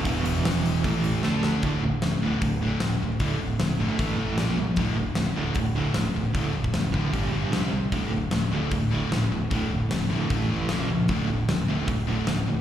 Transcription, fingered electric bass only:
\new Staff \with { instrumentName = "Fingered electric bass" } { \clef bass \time 4/4 \key d \minor \tempo 4 = 152 e,,2 a,,4 d,4 | d,,8 d,,8 d,,8 d,,8 d,,4 d,,8 d,,8 | d,,8 d,,8 d,,8 g,,8 a,,8 a,,8 bes,,8 c,8 | d,,8 d,,8 d,,8 d,,8 d,,4 d,,8 d,,8 |
d,,8 d,,8 d,,8 a,,8 g,,8 g,,8 c,8 c,8 | d,,8 d,,8 d,,8 d,,8 d,,4 d,,8 d,,8 | d,,8 d,,8 d,,8 a,,8 a,,8 a,,8 bes,,8 cis,8 | d,,8 d,,8 d,,8 d,,8 d,,4 d,,8 d,,8 | }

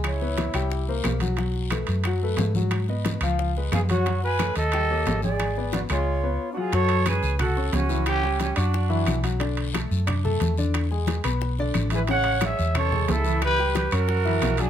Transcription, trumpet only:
\new Staff \with { instrumentName = "Trumpet" } { \time 4/4 \key fis \minor \tempo 4 = 179 e'2. r4 | r1 | r2. gis'8 fis'8~ | fis'8 b'4 a'2 gis'8~ |
gis'4 fis'8 eis'4.~ eis'16. fis'32 gis'8 | cis''4 b'4 a'4 fis'4 | g'4 g'8 fis'2 r8 | r1 |
r2. r8 b'8 | fis''4 e''4 cis''4 a'4 | b'4 b'8 ais'2 gis'8 | }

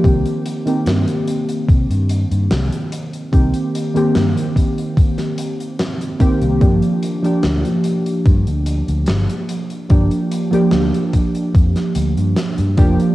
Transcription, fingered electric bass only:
\new Staff \with { instrumentName = "Fingered electric bass" } { \clef bass \time 4/4 \key c \minor \tempo 4 = 73 c,16 r8. g,16 r8. c16 g,8 g,16 c,16 r8. | c,16 r8. g,16 r2 r8 c,16 | g,,16 r8. d,16 r8. g,16 d,8 d,16 g,,16 r8. | g,,16 r8. d,16 r8. f,16 r16 d,16 g,16 r16 g,16 f,,16 r16 | }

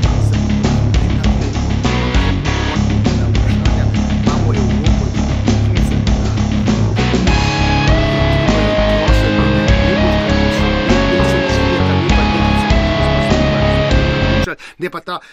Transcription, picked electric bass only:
\new Staff \with { instrumentName = "Picked electric bass" } { \clef bass \time 4/4 \key cis \minor \tempo 4 = 100 cis,,8 cis,,8 cis,,8 cis,,8 cis,,8 cis,,8 b,,8 fis,,8 | cis,,8 cis,,8 cis,,8 cis,,8 cis,,8 cis,,8 cis,,8 cis,,8 | cis,,8 cis,,8 cis,,8 cis,,8 cis,,8 cis,,8 a,,8 b,,8 | cis,,8 cis,,8 cis,,8 cis,,8 gis,,8 gis,,8 gis,,8 bis,,8 |
cis,,8 cis,,8 cis,,8 cis,,8 fis,,8 bis,,8 cis,,8 fis,8 | cis,,8 cis,,8 cis,,8 cis,,8 cis,,8 cis,,8 cis,,8 eis,,8 | }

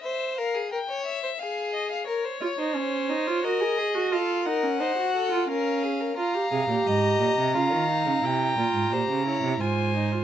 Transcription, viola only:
\new Staff \with { instrumentName = "Viola" } { \time 3/4 \key bes \minor \tempo 4 = 88 r2. | r8 f'16 ees'16 des'8 ees'16 f'16 ges'16 aes'8 ges'16 | f'8 ees'16 des'16 ees'16 ges'8 f'16 des'4 | f'16 g'16 aes'16 g'4~ g'16 f'8 ees'8 |
e'8 f'8 g'8 e'8 f'8 ees'16 f'16 | }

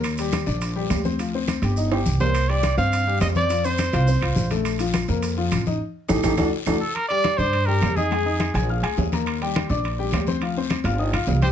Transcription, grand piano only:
\new Staff \with { instrumentName = "Grand piano" } { \time 4/4 \key g \minor \tempo 4 = 208 <bes bes'>8 <g g'>4 <d' d''>4 <g g'>4 <c' c''>8 | <f f'>8 <c' c''>4 <g' g''>8 <ees' ees''>8 <g' g''>4 <bes bes'>8~ | <bes bes'>8 <g g'>4 <c' c''>4 <g g'>4 <c' c''>8 | <f f'>8 <c' c''>4 <f' f''>8 <c' c''>8 <f' f''>4 <a a'>8~ |
<a a'>8 <f f'>4 <bes bes'>4 <f f'>4 <ees' ees''>8 | r4 <ees' g' a'>8 <ees' g' a'>8 <d' fis' a'>8 r8 <d' fis' a'>8 r8 | r8 <g g' g''>4 <d' d'' d'''>4 <g g' g''>4 <ees' ees'' ees'''>8 | <aes aes' aes''>8 <ees' ees'' ees'''>4 <aes' aes'' aes'''>8 <f' f'' f'''>8 <aes' aes'' aes'''>4 <bes bes' bes''>8~ |
<bes bes' bes''>8 <g g' g''>4 <d' d'' d'''>4 <g g' g''>4 <c' c'' c'''>8 | <f f' f''>8 <c' c'' c'''>4 <f' f'' f'''>8 <ees' ees'' ees'''>8 <f' f'' f'''>4 <g g' g''>8 | }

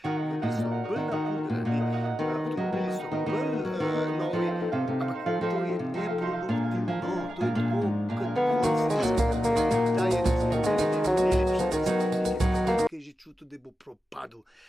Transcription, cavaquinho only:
\new Staff \with { instrumentName = "Cavaquinho" } { \time 4/4 \key ees \minor \tempo 4 = 112 <ges' bes' ees'' ges''>16 <bes' ees'' ges''>16 r16 <bes' ees'' ges''>8 <bes' ees'' ges''>16 <ges' bes' ees'' ges''>16 <bes' ees'' ges''>16 <ges' bes' ees'' ges''>16 <bes' ees'' ges''>16 r8 <ges' bes' ees'' ges''>16 <bes' ees'' ges''>16 <ges' bes' ees'' ges''>16 <bes' ees'' ges''>16 | <dis' ais' b' dis''>16 <ais' b' dis''>16 r16 <ais' b' dis''>8 <ais' b' dis''>16 <dis' ais' b' dis''>16 <ais' b' dis''>16 <dis' ais' b' dis''>16 <ais' b' dis''>16 r8 <dis' ais' b' dis''>16 <ais' b' dis''>16 <dis' ais' b' dis''>16 <ais' b' dis''>16 | <ees' a' c'' f''>16 <a' c'' f''>16 r16 <a' c'' f''>8 <a' c'' f''>16 <ees' a' c'' f''>16 <a' c'' f''>16 <ees' a' c'' f''>16 <a' c'' f''>16 r8 <ees' a' c'' f''>16 <a' c'' f''>16 <ees' a' c'' f''>16 <a' c'' f''>16 | <d' bes' f'' aes''>16 <bes' f'' aes''>16 r16 <bes' f'' aes''>8 <bes' f'' aes''>16 <d' bes' f'' aes''>16 <bes' f'' aes''>16 <d' bes' f'' aes''>16 <bes' f'' aes''>16 r8 <d' bes' f'' aes''>16 <bes' f'' aes''>16 <d' bes' f'' aes''>16 <bes' f'' aes''>16 |
<ges' bes' ees'' ges''>16 <bes' ees'' ges''>16 r16 <bes' ees'' ges''>8 <bes' ees'' ges''>16 <ges' bes' ees'' ges''>16 <bes' ees'' ges''>16 <ges' bes' ees'' ges''>16 <bes' ees'' ges''>16 r8 <ges' bes' ees'' ges''>16 <bes' ees'' ges''>16 <ges' bes' ees'' ges''>16 <ees'' ges''>16 | <dis' ais' b' dis''>16 <ais' b' dis''>16 r16 <ais' b' dis''>8 <ais' b' dis''>16 <dis' ais' b' dis''>16 <ais' b' dis''>16 <dis' ais' b' dis''>16 <ais' b' dis''>16 r8 <dis' ais' b' dis''>16 <ais' b' dis''>16 <dis' ais' b' dis''>16 <ais' b' dis''>16 | }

